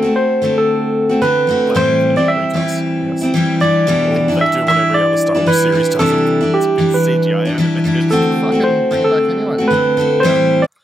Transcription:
0.00 0.42 F#4 medium
0.00 0.12 A4 medium
0.05 0.42 A3 soft
0.05 0.43 C4 medium
0.16 0.54 C5 medium
0.42 1.10 D3 medium
0.42 1.12 A3 medium
0.42 1.11 C4 medium
0.42 1.08 F#4 medium
0.58 1.25 A4 medium
1.09 1.21 A3 soft
1.09 1.22 C4 medium
1.09 1.22 F#4 medium
1.22 1.46 D3 medium
1.22 1.47 A3 medium
1.22 1.48 C4 medium
1.22 1.49 F#4 medium
1.22 1.77 B4 loud
1.47 1.74 D3 medium
1.47 1.75 A3 medium
1.47 1.75 C4 medium
1.47 1.76 F#4 medium
1.75 2.16 A2 medium
1.75 2.17 E3 medium
1.75 2.17 G3 medium
1.75 2.16 C4 medium
1.75 2.15 E4 medium
1.75 2.14 C5 loud
2.16 2.53 G3 soft
2.16 2.55 C4 medium
2.16 2.55 E4 medium
2.16 2.29 D5 loud
2.28 2.78 E5 loud
2.54 3.33 E3 medium
2.54 3.24 G3 medium
2.54 3.22 C4 medium
2.54 3.21 E4 medium
3.21 3.34 G3 medium
3.21 3.35 C4 medium
3.21 3.34 E4 medium
3.34 3.59 E3 medium
3.34 3.61 G3 medium
3.34 3.62 C4 medium
3.34 3.62 E4 medium
3.60 3.87 E3 medium
3.60 3.87 G3 medium
3.60 3.88 D4 medium
3.60 3.88 E4 medium
3.60 4.43 D5 loud
3.87 4.28 E2 medium
3.87 4.28 B2 medium
3.87 4.29 E3 medium
3.87 4.29 G3 medium
3.87 4.28 D4 medium
3.87 4.27 E4 loud
4.28 4.66 E3 medium
4.28 4.67 G3 soft
4.28 4.67 D4 medium
4.28 4.67 E4 medium
4.41 4.67 E5 loud
4.67 5.38 E3 medium
4.67 5.36 G3 medium
4.67 5.35 D4 medium
4.67 5.34 E4 medium
4.67 4.95 E5 loud
4.94 5.48 D5 loud
5.35 5.45 E3 soft
5.35 5.47 G3 medium
5.35 5.47 D4 medium
5.35 5.47 E4 medium
5.46 5.71 E3 medium
5.46 5.72 G3 medium
5.46 5.73 D4 medium
5.46 5.74 E4 medium
5.46 5.96 B4 loud
5.72 5.98 E3 medium
5.72 5.99 G3 medium
5.72 5.99 D4 medium
5.72 6.00 E4 medium
5.99 6.40 C3 medium
5.99 6.41 E3 medium
5.99 6.41 G3 medium
5.99 6.41 D4 medium
5.99 6.39 E4 medium
5.99 6.54 A4 medium
6.41 6.78 G3 soft
6.41 6.79 D4 medium
6.41 6.79 E4 medium
6.54 6.95 G4 medium
6.78 7.46 E3 medium
6.78 7.47 G3 medium
6.78 7.46 D4 medium
6.78 7.44 E4 medium
6.94 7.43 B4 medium
7.45 7.58 G3 soft
7.45 7.59 D4 soft
7.45 7.58 E4 medium
7.58 7.83 E3 medium
7.58 7.84 G3 medium
7.58 7.85 D4 medium
7.58 7.86 E4 medium
7.84 8.11 E3 medium
7.84 8.12 G3 medium
7.84 8.12 D4 medium
7.84 8.13 E4 medium
8.11 8.52 D3 medium
8.11 8.53 A3 medium
8.11 8.52 C4 medium
8.11 8.51 F#4 medium
8.11 8.65 A4 medium
8.52 8.91 A3 soft
8.52 8.91 C4 soft
8.52 8.91 F#4 medium
8.64 9.06 C5 medium
8.91 9.58 D3 medium
8.91 9.61 A3 medium
8.91 9.60 C4 medium
8.91 9.57 F#4 medium
9.04 9.72 A4 medium
9.58 9.70 A3 soft
9.58 9.71 C4 medium
9.58 9.70 F#4 medium
9.68 9.96 D3 medium
9.68 9.97 A3 medium
9.68 10.23 B4 loud
9.73 9.98 C4 medium
9.73 9.98 F#4 medium
9.97 10.23 D3 medium
9.97 10.24 A3 medium
9.97 10.24 C4 medium
9.97 10.25 F#4 medium
10.20 10.64 A2 medium
10.20 10.64 C5 loud
10.24 10.65 E3 medium
10.24 10.65 G3 medium
10.24 10.64 C4 medium
10.24 10.63 E4 medium
10.62 10.67 D5 medium

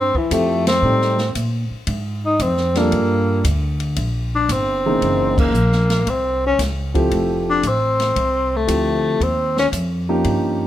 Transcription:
0.00 0.12 G2 medium
0.00 0.18 C4 medium
0.15 0.35 E3 medium
0.15 muted upright bass stroke soft
0.15 kick soft
0.30 0.82 F2 medium
0.30 0.63 F3 medium
0.30 0.63 A3 medium
0.30 0.67 A3 medium
0.30 0.63 C4 medium
0.30 0.63 E4 medium
0.30 0.64 G4 medium
0.30 kick soft
0.30 hi-hat pedal medium
0.30 ride medium
0.67 1.32 C4 medium
0.67 snare medium
0.67 ride medium
0.82 1.33 A2 medium
0.82 1.16 G3 medium
0.82 1.16 A3 medium
0.82 1.16 C4 medium
0.82 1.17 D#4 medium
0.82 1.17 G4 medium
1.01 snare soft
1.18 snare soft
1.35 1.69 A#2 medium
1.35 kick soft
1.35 hi-hat pedal medium
1.35 ride medium
1.70 muted upright bass stroke soft
1.87 2.38 G#2 medium
1.87 kick soft
1.87 ride medium
2.26 2.43 D#4 medium
2.39 2.91 F2 medium
2.39 2.79 C4 medium
2.39 kick soft
2.39 hi-hat pedal medium
2.39 ride medium
2.57 snare soft
2.75 3.41 G3 medium
2.75 3.42 A#3 medium
2.75 3.45 A#3 medium
2.75 3.42 D4 medium
2.75 3.42 F4 medium
2.75 3.42 A4 medium
2.75 snare soft
2.75 ride soft
2.91 3.43 G2 medium
2.91 kick soft
2.91 ride medium
3.44 3.95 D2 medium
3.44 kick soft
3.44 hi-hat pedal medium
3.44 ride medium
3.80 ride soft
3.96 4.48 A#1 medium
3.96 kick soft
3.96 ride medium
4.35 4.54 D4 medium
4.49 5.00 G1 medium
4.49 5.39 C4 medium
4.49 kick soft
4.49 hi-hat pedal medium
4.49 ride medium
4.86 5.51 C#3 medium
4.86 5.51 E3 medium
4.86 5.51 A#3 medium
4.86 5.51 D#4 medium
4.86 5.51 G#4 medium
5.02 5.52 F#1 medium
5.02 kick soft
5.02 ride medium
5.38 6.11 A#3 medium
5.38 kick medium
5.38 crash medium
5.52 6.04 A#1 medium
5.52 hi-hat pedal soft
5.72 snare soft
5.90 snare soft
5.90 ride medium
6.07 6.57 C2 medium
6.07 6.44 C4 medium
6.07 kick soft
6.07 ride medium
6.46 6.60 C#4 medium
6.59 7.09 C#2 medium
6.59 kick soft
6.59 snare soft
6.59 hi-hat pedal medium
6.59 ride medium
6.94 7.60 F3 medium
6.94 7.60 A3 medium
6.94 7.60 C4 medium
6.94 7.60 E4 medium
6.94 7.60 G4 medium
6.94 kick medium
6.94 ride soft
7.11 7.62 F1 medium
7.11 kick soft
7.11 ride medium
7.50 7.70 D4 medium
7.63 8.14 A1 medium
7.63 kick soft
7.63 hi-hat pedal medium
7.63 ride medium
7.68 8.58 C4 medium
8.00 snare soft
8.00 ride soft
8.16 8.66 C2 medium
8.16 kick soft
8.16 ride medium
8.56 9.24 A3 medium
8.67 9.19 D2 medium
8.67 9.20 F3 medium
8.67 9.20 A3 soft
8.67 9.20 C4 medium
8.67 9.20 E4 medium
8.67 9.20 G4 medium
8.67 kick soft
8.67 hi-hat pedal medium
8.67 ride medium
9.20 9.71 D#2 medium
9.20 9.58 C4 medium
9.20 kick soft
9.20 ride medium
9.57 9.68 C#4 medium
9.57 snare soft
9.72 10.23 F2 medium
9.72 kick soft
9.72 hi-hat pedal medium
9.72 ride medium
10.09 10.67 F3 medium
10.09 10.67 A#3 medium
10.09 10.67 C#4 medium
10.09 10.67 D#4 medium
10.09 10.67 G4 medium
10.24 10.67 G2 medium
10.24 kick soft
10.24 ride medium

